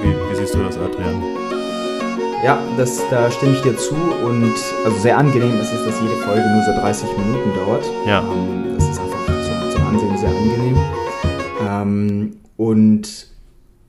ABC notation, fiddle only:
X:1
M:6/8
L:1/16
Q:3/8=123
K:B
V:1 name="Fiddle"
B8 z4 | [K:F#] A2 A2 c2 d6 | c2 A2 G2 A6 | A2 A2 c2 d2 c2 B2 |
c2 d3/2 d/2 c2 c6 | A2 A2 c2 d6 | c2 c2 e2 f6 | A2 A2 c2 B6 |
A8 z4 | A2 A2 c2 d6 | c2 A2 G2 A6 | A2 A2 c2 d2 c2 B2 |]